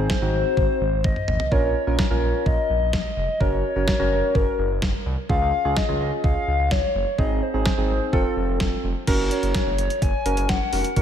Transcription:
0.00 0.13 C4 medium
0.00 0.13 D#4 medium
0.00 0.13 G#4 medium
0.00 1.06 C5 loud
0.10 kick loud
0.10 snare loud
0.22 0.32 G#1 loud
0.22 0.83 C4 medium
0.22 0.83 D#4 medium
0.22 0.83 F#4 medium
0.33 0.44 G#1 loud
0.57 0.68 G#1 loud
0.57 kick loud
0.81 0.91 G#1 loud
0.93 1.03 G#1 medium
1.04 1.15 G#1 loud
1.04 1.53 D#5 loud
1.04 kick loud
1.04 high tom medium
1.16 mid tom medium
1.28 1.39 G#1 medium
1.28 mid tom medium
1.40 floor tom medium
1.52 1.62 A#1 loud
1.52 1.74 C#4 medium
1.52 1.74 F4 medium
1.52 1.74 A#4 medium
1.52 1.98 C#5 loud
1.52 kick loud
1.63 1.74 A#1 medium
1.87 1.98 A#1 loud
1.87 2.02 C#4 medium
1.87 2.02 F4 medium
1.87 2.02 A#4 medium
1.99 2.48 C#5 loud
1.99 kick loud
1.99 snare loud
2.11 2.21 A#1 loud
2.11 2.71 C#4 medium
2.11 2.71 F4 medium
2.11 2.71 A#4 medium
2.22 2.33 A#1 loud
2.46 2.57 A#1 loud
2.46 3.42 D#5 loud
2.46 kick loud
2.70 2.80 A#1 loud
2.82 2.92 A#1 medium
2.93 3.04 A#1 loud
2.93 kick loud
2.93 snare loud
3.17 3.27 F1 loud
3.40 3.51 F#1 loud
3.40 3.63 C#4 medium
3.40 3.63 F#4 medium
3.40 3.63 A#4 medium
3.40 4.37 C#5 loud
3.40 kick loud
3.52 3.63 F#1 medium
3.76 3.87 F#1 loud
3.76 3.91 C#4 medium
3.76 3.91 F#4 medium
3.76 3.91 A#4 medium
3.88 kick loud
3.88 snare loud
3.99 4.10 F#1 loud
3.99 4.60 C#4 medium
3.99 4.60 F#4 medium
3.99 4.60 A#4 medium
4.11 4.22 F#1 loud
4.35 4.46 F#1 loud
4.35 5.06 A#4 medium
4.35 kick loud
4.59 4.69 F#1 loud
4.70 4.81 F#1 medium
4.82 4.93 F#1 loud
4.82 kick loud
4.82 snare loud
5.06 5.16 C2 loud
5.29 5.40 C#2 loud
5.29 5.52 C#4 medium
5.29 5.52 F4 medium
5.29 5.52 G#4 medium
5.29 5.78 F5 loud
5.29 kick loud
5.41 5.52 C#2 loud
5.65 5.76 C#2 loud
5.65 5.80 C#4 medium
5.65 5.80 F4 medium
5.65 5.80 G#4 medium
5.77 6.00 D#5 loud
5.77 kick loud
5.77 snare loud
5.88 5.99 C#2 loud
5.88 6.49 C#4 medium
5.88 6.49 F4 medium
5.88 6.49 G#4 medium
6.00 6.11 C#2 loud
6.00 6.11 D#5 loud
6.24 6.35 C#2 loud
6.24 6.73 F5 loud
6.24 kick loud
6.48 6.58 C#2 loud
6.59 6.70 C#2 loud
6.71 6.82 C#2 loud
6.71 7.20 C#5 loud
6.71 kick loud
6.71 snare loud
6.95 7.05 F#1 loud
7.18 7.29 G#1 loud
7.18 7.41 C4 medium
7.18 7.41 D#4 medium
7.18 7.41 G#4 medium
7.18 7.44 D#5 loud
7.18 kick loud
7.30 7.41 G#1 loud
7.42 8.84 C5 loud
7.54 7.64 G#1 medium
7.54 7.69 C4 medium
7.54 7.69 D#4 medium
7.54 7.69 G#4 medium
7.66 kick loud
7.66 snare loud
7.78 7.88 G#1 medium
7.78 8.12 C4 medium
7.78 8.13 D#4 medium
7.78 8.13 G#4 medium
7.89 8.00 G#1 loud
8.13 8.24 F1 loud
8.13 8.89 C4 medium
8.13 8.89 F4 medium
8.13 8.89 A4 medium
8.13 kick loud
8.37 8.47 F1 medium
8.48 8.59 F1 loud
8.60 8.71 F1 loud
8.60 kick loud
8.60 snare loud
8.84 8.94 F1 medium
9.07 9.18 F#1 loud
9.07 9.68 C#4 medium
9.07 9.68 F#4 medium
9.07 9.68 A#4 medium
9.07 kick loud
9.07 closed hi-hat medium
9.07 crash medium
9.19 9.30 F#1 loud
9.31 10.03 C#5 loud
9.31 closed hi-hat medium
9.43 9.54 F#1 medium
9.43 closed hi-hat soft
9.55 kick loud
9.55 snare loud
9.55 closed hi-hat medium
9.67 9.77 F#1 medium
9.78 9.89 F#1 loud
9.78 closed hi-hat medium
9.90 closed hi-hat soft
10.02 10.13 F#1 loud
10.02 10.51 G#5 loud
10.02 kick loud
10.02 closed hi-hat medium
10.26 10.36 F#1 medium
10.26 10.56 C#4 medium
10.26 10.56 F#4 medium
10.26 10.56 A#4 medium
10.26 closed hi-hat medium
10.37 10.48 F#1 loud
10.37 closed hi-hat medium
10.49 10.60 F#1 loud
10.49 10.96 F#5 loud
10.49 kick loud
10.49 snare loud
10.49 closed hi-hat medium
10.73 10.83 F1 loud
10.73 10.88 C#4 medium
10.73 10.88 F#4 medium
10.73 10.88 A#4 medium
10.73 open hi-hat medium
10.84 closed hi-hat medium
10.96 11.02 F#1 loud
10.96 11.02 C#4 medium
10.96 11.02 F#4 medium
10.96 11.02 A#4 medium
10.96 11.02 F#5 loud
10.96 kick loud
10.96 closed hi-hat medium

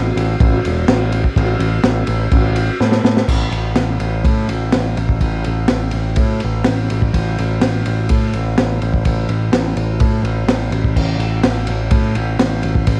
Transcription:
0.00 0.11 A1 medium
0.16 0.35 A1 medium
0.16 ride medium
0.40 0.59 A1 loud
0.40 kick loud
0.40 ride loud
0.65 0.84 E1 medium
0.65 ride medium
0.88 1.25 A1 medium
0.88 snare loud
0.88 ride loud
1.12 ride medium
1.24 kick medium
1.36 1.55 A1 loud
1.36 kick loud
1.36 ride loud
1.59 1.78 A1 medium
1.59 ride medium
1.83 2.02 A1 medium
1.83 snare loud
1.83 ride medium
2.07 2.26 A1 medium
2.07 ride medium
2.31 2.69 A1 medium
2.31 kick loud
2.31 ride loud
2.56 ride medium
2.80 2.99 A2 medium
2.80 snare medium
2.92 snare medium
3.04 3.23 A2 medium
3.04 snare loud
3.17 snare loud
3.28 3.51 A1 medium
3.28 kick loud
3.28 crash loud
3.51 3.74 A1 medium
3.51 ride medium
3.76 3.99 A1 medium
3.76 snare loud
3.76 ride medium
4.00 4.23 A1 medium
4.00 ride medium
4.24 4.47 A2 medium
4.24 kick loud
4.24 ride medium
4.48 4.71 A1 medium
4.48 ride medium
4.72 4.96 A1 medium
4.72 snare loud
4.72 ride medium
4.97 5.19 A1 medium
4.97 ride medium
5.09 kick medium
5.21 5.43 A1 medium
5.21 kick medium
5.21 ride medium
5.44 5.68 A1 medium
5.44 ride medium
5.68 5.92 A1 medium
5.68 snare loud
5.68 ride medium
5.91 6.16 A1 medium
5.91 ride medium
6.16 6.40 A2 medium
6.16 kick loud
6.16 ride medium
6.40 ride medium
6.44 6.65 A1 medium
6.64 6.89 A1 medium
6.64 snare loud
6.64 ride loud
6.90 7.13 A1 medium
6.90 ride medium
7.02 kick medium
7.13 7.36 A1 medium
7.13 kick medium
7.13 ride loud
7.38 7.61 A1 medium
7.38 ride medium
7.61 7.84 A1 medium
7.61 snare loud
7.61 ride loud
7.86 8.08 A1 medium
7.86 ride medium
8.09 8.32 A2 medium
8.09 kick loud
8.09 ride loud
8.33 8.56 A1 medium
8.33 ride medium
8.58 8.80 A1 medium
8.58 snare loud
8.58 ride medium
8.82 9.04 A1 medium
8.82 ride medium
8.94 kick medium
9.05 9.28 A1 medium
9.05 kick medium
9.05 ride medium
9.29 9.51 A1 medium
9.29 ride medium
9.52 9.75 A1 medium
9.52 snare loud
9.52 ride medium
9.76 9.99 A1 medium
9.76 ride medium
10.00 10.22 A2 medium
10.00 kick loud
10.00 ride medium
10.23 10.46 A1 medium
10.23 ride medium
10.46 10.70 A1 medium
10.46 snare loud
10.46 ride medium
10.71 10.95 A1 medium
10.71 ride medium
10.84 kick medium
10.96 11.18 A1 medium
10.96 kick loud
10.96 crash loud
11.18 11.42 A1 medium
11.18 ride medium
11.44 11.67 A1 medium
11.44 snare loud
11.44 ride medium
11.67 11.91 A1 medium
11.67 ride medium
11.91 12.14 A2 medium
11.91 kick loud
11.91 ride loud
12.15 12.38 A1 medium
12.15 ride medium
12.39 12.62 A1 medium
12.39 snare loud
12.39 ride medium
12.63 12.86 A1 medium
12.63 ride medium
12.75 kick medium
12.87 12.99 A1 loud
12.87 kick loud
12.87 ride loud

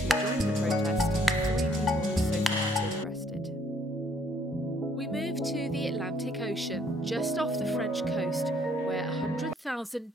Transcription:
0.00 3.01 C#3 medium
0.00 0.09 B3 medium
0.00 0.67 D#4 medium
0.00 0.71 B4 medium
0.00 0.10 C#5 medium
0.00 0.11 D#5 medium
0.00 0.11 D#5 loud
0.09 0.65 B3 medium
0.09 0.66 A#4 medium
0.09 0.66 C#5 medium
0.09 0.66 D#5 medium
0.09 0.72 D#5 loud
0.09 finger snap loud
0.09 low woodblock medium
0.09 shaker medium
0.25 open hi-hat medium
0.25 shaker soft
0.40 0.95 G#2 medium
0.40 high conga medium
0.40 shaker medium
0.55 open hi-hat medium
0.55 shaker soft
0.67 2.41 G#3 medium
0.67 3.02 G#3 medium
0.67 3.02 F#4 medium
0.67 2.42 G#4 medium
0.67 2.43 C#5 medium
0.67 2.43 F#5 medium
0.67 shaker medium
0.72 1.87 C#5 loud
0.84 open hi-hat soft
0.84 shaker soft
0.98 1.39 G#1 medium
0.98 low conga medium
0.98 low woodblock medium
0.98 shaker medium
1.14 open hi-hat medium
1.14 high conga medium
1.14 shaker medium
1.28 finger snap loud
1.28 shaker medium
1.43 1.55 G#1 medium
1.43 open hi-hat soft
1.43 shaker soft
1.57 1.98 D#2 medium
1.57 kick medium
1.57 shaker medium
1.72 open hi-hat medium
1.72 shaker soft
1.87 2.72 C#5 medium
1.87 low woodblock medium
1.87 shaker medium
2.03 open hi-hat medium
2.03 high conga medium
2.03 shaker soft
2.16 2.87 G#2 loud
2.16 kick loud
2.16 low conga medium
2.16 shaker medium
2.32 open hi-hat medium
2.32 high conga medium
2.32 shaker soft
2.46 finger snap loud
2.46 shaker medium
2.61 open hi-hat medium
2.61 shaker soft
2.76 low woodblock medium
2.76 shaker medium
2.91 open hi-hat medium
2.91 high conga medium
2.91 shaker medium
3.03 7.72 C#3 medium
3.03 9.53 B3 medium
3.03 4.77 C#4 medium
3.03 7.72 E4 medium
3.03 4.77 G#4 medium
3.03 4.78 B4 medium
3.03 5.07 C#5 medium
3.03 4.79 E5 medium
3.34 low conga medium
3.49 open hi-hat medium
3.78 open hi-hat soft
4.08 open hi-hat medium
4.38 open hi-hat medium
4.52 low conga medium
4.68 open hi-hat medium
4.81 5.36 C#4 medium
4.81 5.37 G#4 medium
4.81 5.37 B4 medium
4.81 5.37 E5 medium
4.97 open hi-hat soft
5.11 high conga medium
5.27 open hi-hat medium
5.38 7.12 C#4 medium
5.38 7.13 G#4 medium
5.38 7.14 B4 medium
5.38 7.14 E5 medium
5.56 open hi-hat soft
5.70 low conga medium
5.85 open hi-hat medium
6.15 open hi-hat soft
6.43 open hi-hat medium
6.72 open hi-hat medium
6.72 high conga medium
6.87 low conga medium
7.02 open hi-hat medium
7.02 high conga medium
7.16 7.72 C#4 medium
7.16 7.73 E4 medium
7.16 7.72 G#4 medium
7.16 7.72 B4 medium
7.16 7.68 D#5 medium
7.31 open hi-hat medium
7.61 open hi-hat medium
7.61 high conga medium
7.69 7.76 D#5 medium
7.73 9.53 D#3 medium
7.73 9.47 B3 medium
7.73 9.53 C#4 medium
7.73 9.48 B4 medium
7.73 9.48 C#5 medium
7.73 8.66 C#5 loud
7.73 9.49 D#5 medium
7.73 9.53 A#5 medium
7.90 open hi-hat soft
8.04 low conga medium
8.20 open hi-hat medium
8.48 open hi-hat soft
8.64 8.94 A#4 medium
8.78 open hi-hat medium
8.94 9.53 B4 medium
9.08 open hi-hat medium
9.22 low conga medium
9.37 open hi-hat medium

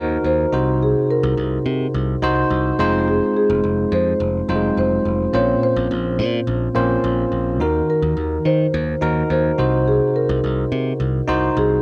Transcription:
0.00 0.17 D#2 loud
0.00 0.55 D#3 medium
0.00 0.52 D#4 medium
0.00 0.53 F#4 medium
0.00 0.55 A#4 medium
0.00 0.25 C5 loud
0.24 0.45 D#2 loud
0.24 0.78 C5 loud
0.52 0.93 C2 medium
0.52 1.34 C3 medium
0.52 1.44 D#4 medium
0.52 1.45 F#4 medium
0.52 1.45 C5 medium
0.83 0.95 G#4 medium
1.11 2.76 A#4 medium
1.23 1.34 C2 loud
1.37 1.58 C2 loud
1.66 1.86 C3 medium
1.94 2.15 C2 loud
2.22 2.43 C2 loud
2.22 2.78 D#4 medium
2.22 2.80 F#4 medium
2.22 2.79 C5 loud
2.50 2.71 C2 loud
2.79 3.20 F1 medium
2.79 3.71 G#3 loud
2.79 3.71 C4 medium
2.79 3.71 D#4 medium
2.79 3.71 F4 medium
2.79 3.71 C5 loud
3.08 3.21 G#4 medium
3.37 3.95 G#4 medium
3.50 3.60 F1 loud
3.64 3.84 F1 loud
3.92 4.13 F2 loud
3.92 4.77 C5 loud
4.20 4.41 F1 loud
4.48 4.69 F1 loud
4.48 4.55 F#3 medium
4.48 5.18 C4 medium
4.48 5.18 D#4 medium
4.48 5.18 F4 medium
4.48 5.18 C5 medium
4.55 5.21 G#3 medium
4.77 4.98 F1 loud
4.77 5.36 C5 medium
5.05 5.26 F1 medium
5.33 5.54 A#1 loud
5.33 6.15 A#2 medium
5.33 6.25 A#3 medium
5.33 6.25 C4 medium
5.33 6.25 C#4 medium
5.33 6.26 F4 medium
5.33 6.26 C5 medium
5.33 5.64 C#5 loud
5.63 7.29 C5 loud
5.76 5.87 A#1 loud
5.91 6.20 A#1 loud
6.19 6.39 A#2 loud
6.47 6.68 A#1 loud
6.75 6.96 A#1 medium
6.75 7.44 A#3 medium
6.75 7.44 C4 medium
6.75 7.44 C#4 medium
6.75 7.44 F4 medium
6.75 7.44 C5 loud
7.04 7.24 A#1 loud
7.32 7.60 A#1 medium
7.60 7.81 D#2 loud
7.60 8.42 D#3 medium
7.60 8.52 D#4 medium
7.60 8.52 F#4 medium
7.60 8.52 A#4 medium
7.60 7.87 A#4 loud
7.90 8.48 A#4 loud
8.02 8.13 D#2 medium
8.17 8.37 D#2 medium
8.45 8.66 D#3 medium
8.45 9.30 C5 loud
8.74 8.94 D#2 loud
9.01 9.22 D#2 loud
9.01 9.57 D#4 medium
9.01 9.57 F#4 medium
9.01 9.59 A#4 medium
9.30 9.51 D#2 loud
9.30 9.89 C5 medium
9.58 9.99 C2 medium
9.58 10.40 C3 medium
9.58 10.50 D#4 medium
9.58 10.50 F#4 medium
9.58 10.51 C5 medium
9.88 10.17 G#4 medium
10.16 11.61 A#4 loud
10.29 10.40 C2 medium
10.44 10.64 C2 loud
10.72 10.92 C3 loud
11.00 11.20 C2 loud
11.28 11.49 C2 loud
11.28 11.81 D#4 loud
11.28 11.81 F#4 medium
11.28 11.81 C5 loud
11.57 11.77 C2 loud
11.57 11.81 G#4 medium

